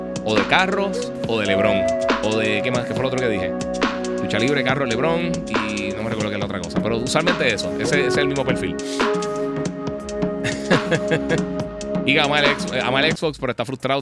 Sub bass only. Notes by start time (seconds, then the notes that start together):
Already playing: B1
0.37 B1
1.02 F#1
1.45 B1
2.32 F#1
2.96 B1
3.83 B1
4.48 F#1
4.91 B1
5.34 C#2
6.42 C#2
7.28 C#2
7.93 G#1
8.36 C#2
9.22 G#1
9.87 C#2
10.74 C#2
11.38 G#1
11.81 C#2
12.25 C#2
13.11 C#2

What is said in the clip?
o de carros, o de Lebron, o de, ¿qué más? ¿Qué fue lo otro que dije? Lucha libre, carro, Lebron y no me recuerdo qué es la otra cosa, pero usualmente eso, ese es el mismo perfil. Giga, ama el, Xbox, pero está frustrado.